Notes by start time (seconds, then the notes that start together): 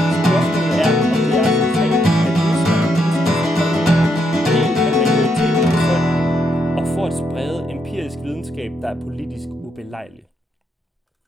Already playing: E3 G#3 D4 E4
0.11 E3 G#3 D4 E4
0.24 E2 B2 E3 G#3 D4 E4
0.41 E3 G#3 D4 E4
0.53 E3 G#3 D4 E4
0.71 E3 G#3 D4 E4
0.83 B2 D#3 A3 B3 F#4
1.01 A3 B3 F#4
1.13 D#3 A3 B3 F#4
1.31 A3 B3 F#4
1.43 B2 D#3 A3 B3 F#4
1.61 A3 B3 F#4
1.74 D#3 A3 B3 F#4
1.91 A3 B3 F#4
2.04 A2 E3 G3 C#4 E4
2.23 G3 C#4 E4
2.35 E3 G3 C#4 E4
2.52 G3 C#4 E4
2.65 A2 E3 G3 C#4 E4
2.82 G3 C#4 E4
2.95 E3 G3 C#4 E4
3.13 G3 C#4 E4
3.25 E2 B2 E3 G#3 D4 E4
3.43 E3 G#3 D4 E4
3.55 E3 G#3 D4 E4
3.73 E3 G#3 D4 E4
3.86 E2 B2 E3 G#3 D4 E4
4.03 E3 G#3 D4 E4
4.16 E3 G#3 D4 E4
4.33 E3 G#3 D4 E4
4.45 B2 D#3 A3 B3 F#4
4.63 A3 B3 F#4
4.75 D#3 A3 B3 F#4
4.93 A3 B3 F#4
5.05 B2 D#3 A3 B3 F#4
5.23 A3 B3 F#4
5.36 D#3 A3 B3 F#4
5.54 A3 B3 F#4
5.62 E2
5.66 B2 E3
5.73 G#3 D4
5.80 E4